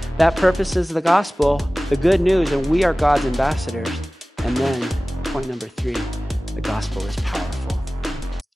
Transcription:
Already playing: D#1
0.02 closed hi-hat
0.20 kick, snare, closed hi-hat
0.29 snare
0.37 D#1, snare, closed hi-hat
0.55 closed hi-hat
0.72 kick, closed hi-hat
0.90 closed hi-hat
1.07 snare, closed hi-hat
1.15 closed hi-hat
1.25 closed hi-hat
1.33 closed hi-hat
1.42 F1, closed hi-hat
1.59 kick, closed hi-hat
1.77 snare, closed hi-hat
1.86 closed hi-hat
1.94 closed hi-hat
2.03 closed hi-hat
2.12 F1, kick, closed hi-hat
2.29 closed hi-hat
2.47 snare, closed hi-hat
2.64 D#1, closed hi-hat
2.73 snare
2.82 closed hi-hat
2.99 kick, snare, closed hi-hat
3.08 snare
3.16 D#1, snare, closed hi-hat
3.34 snare, closed hi-hat
3.42 snare, closed hi-hat
3.51 F2, kick, closed hi-hat
3.68 closed hi-hat
3.86 snare, closed hi-hat
4.03 closed hi-hat
4.12 closed hi-hat
4.21 closed hi-hat
4.38 F1, kick, snare, closed hi-hat
4.47 snare
4.56 F2, snare, closed hi-hat
4.61 snare, closed hi-hat
4.65 snare, closed hi-hat
4.73 snare, closed hi-hat
4.82 snare, closed hi-hat
4.90 F1, kick, closed hi-hat
5.08 closed hi-hat
5.25 snare, closed hi-hat
5.43 closed hi-hat
5.51 snare
5.61 closed hi-hat
5.77 kick, snare, closed hi-hat
5.86 snare
5.95 G#1, snare, closed hi-hat
6.13 closed hi-hat
6.30 kick, closed hi-hat
6.48 closed hi-hat
6.65 snare, closed hi-hat
6.74 closed hi-hat
6.83 snare, closed hi-hat
6.92 snare, closed hi-hat
7.00 snare, closed hi-hat
7.09 snare, closed hi-hat
7.17 kick, snare, closed hi-hat
7.26 snare, closed hi-hat
7.35 F1, snare, closed hi-hat
7.44 closed hi-hat
7.52 C2, snare, closed hi-hat
7.70 F1, kick, closed hi-hat
7.87 closed hi-hat
8.05 snare, closed hi-hat
8.22 F1, closed hi-hat
8.31 snare

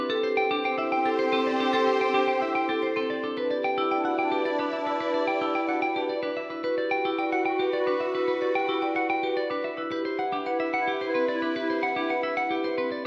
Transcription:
Already playing: D4 B4
0.10 C4 G4 A4 C5
0.23 G4 C5
0.37 C4 G5
0.51 D4 G4
0.64 C4 C5 G5
0.78 E4 E5
0.92 C4 G5
1.05 G4 A4
1.19 C5
1.24 C4
1.32 C4 A4
1.47 D5
1.52 C4
1.60 D4 A4
1.73 A4
1.81 C4
1.87 G4 C5
2.01 G5
2.10 C4
2.14 D4 G4
2.28 C5 G5
2.38 C4 E4 E5
2.55 G5
2.67 C4 G4 A4
2.83 C5
2.95 C4 A4
3.10 D5
3.24 D4 A4
3.37 D4 E4 B4 D5
3.50 G4 D5
3.64 D4 G5
3.78 E4 G4
3.91 D4 D5 G5
4.05 F#4 F#5
4.19 D4 G5
4.32 G4 B4
4.45 D5
4.51 D4
4.59 D4 B4
4.73 E5
4.79 D4
4.86 E4 B4
5.00 B4
5.08 D4
5.14 G4 D5
5.28 G5
5.37 D4
5.41 E4 G4
5.55 D5 G5
5.65 D4 F#4 F#5
5.82 G5
5.93 D4 G4 B4
6.09 D5
6.22 D4 B4
6.37 E5
6.50 E4 B4
6.64 F#4 B4
6.78 G4 D5
6.91 F#4 G5
7.05 E4 G4
7.18 F#4 D5 G5
7.32 F#4 F#5
7.46 G5
7.50 F#4
7.59 G4 B4
7.73 D5
7.78 F#4
7.87 D4 B4
8.00 E5
8.07 F#4
8.14 E4 B4
8.28 B4
8.35 F#4
8.41 G4 D5
8.55 G5
8.64 F#4
8.69 E4 G4
8.82 D5 G5
8.92 F#4 F#5
9.10 G5
9.21 F#4 G4 B4
9.37 D5
9.50 D4 F#4 B4
9.64 E5
9.77 E4 B4
9.91 E4 G4 B4
10.05 C5
10.19 E4 F#5
10.32 D4 G4
10.46 E4 B4 F#5
10.60 E4 E5
10.74 E4 F#5
10.87 G4
11.01 B4 C5
11.06 E4
11.14 C4 B4
11.28 D5
11.34 E4
11.42 D4 B4
11.55 G4 B4
11.62 E4
11.70 C5
11.83 F#5
11.91 E4
11.96 D4 G4
12.10 B4 F#5
12.20 E4 E5
12.37 F#5
12.49 E4 G4
12.64 B4 C5
12.77 C4 E4 B4
12.92 D5

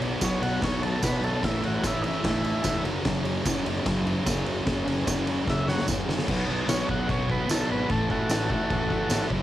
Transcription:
Already playing: B2
0.00 B1 B3, ride
0.06 F#3
0.21 B1 B2 F#3 C#5, kick, snare, ride, tambourine
0.25 B3
0.41 B1 F#3 B3 F#5, ride
0.62 B1 B2 F#3 B3 C#5, kick, snare, ride
0.82 F#3 B3 A4, ride
1.02 B1 B2 F#3 B3 B4, kick, snare, ride, tambourine
1.22 B1 A4, ride
1.43 A1 A2 E3 A3 E4, kick, snare, ride
1.62 A1 A3 F#4, ride
1.67 E3
1.83 A1 A2 E3 A3 E4, kick, snare, ride, tambourine
2.02 A3 D#4, ride
2.06 E3 E4
2.23 A1 A2 E3 A3, kick, snare, ride
2.43 E3 A3, ride
2.63 E1 A2 E3, kick, snare, ride, tambourine
2.67 A3
2.83 F#1 F#2 C#3 F#3, ride
3.05 F#1 F#2 C#3 F#3, kick, snare, ride
3.23 F#1 F#3, ride
3.27 C#3
3.44 F#1 F#2 C#3 F#3, kick, snare, ride, tambourine
3.64 F#1 C#3 F#3, ride
3.83 F#1 F#2 C#3 F#3, kick, snare, ride
4.03 C#3 F#3, ride
4.23 F#1 F#2 C#3 F#3, kick, snare, ride, tambourine
4.45 F#1, ride
4.64 F#1 F#2 C#3 F#3, kick, snare, ride
4.84 F#1 C#3 F#3, ride
5.06 F#1 F#2 C#3 F#3, kick, snare, ride, tambourine
5.26 C#3 F#3, ride
5.46 F#1 F#2 C#3 F#3 E5, kick, snare
5.67 C#3 F#3 C#5 F#5, snare
5.79 snare
5.86 F#1 F#2 C#3, kick, snare, tambourine
5.91 F#3
6.06 F#1, snare
6.19 snare
6.27 B1 B2 F#3 B3, kick, crash
6.47 B1 B3
6.52 F#3
6.67 B1 B2 F#3 C#5, snare, tambourine, crash
6.72 B3
6.88 B1 F#3 B3 F#5, kick
7.07 B1 B2 F#3 B3 C#5, kick, crash
7.28 F#3 B3 B4, kick
7.48 B1 B2 F#3 A4, snare, tambourine, crash
7.52 B3
7.70 G#1 B4
7.88 A1 A2 E3 A4, kick, crash
7.92 A3
8.10 A1 A3 F#4 A4, kick
8.14 E3
8.29 A1 A2 E3, snare, tambourine, crash
8.34 A3
8.50 E3 A3, kick
8.69 A1 A2 E3, kick, crash
8.74 A3
8.89 A3, kick
8.93 E3
9.09 G#1 A2 E3, snare, tambourine, crash
9.13 A3
9.29 F#1 F#2 C#3 F#3, kick

